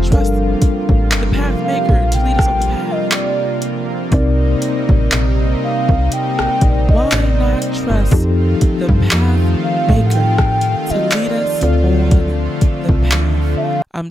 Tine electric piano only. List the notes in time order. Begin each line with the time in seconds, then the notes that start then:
0.10 G3 D4 A4 A#4 F5
4.11 C3 C4 D#4 A#4 D5
6.62 C3 C4 D#4 A#4 D5
6.70 D5
8.11 F3 C4 D#4 G4 A4
11.61 D3 C4 F4 A4 D5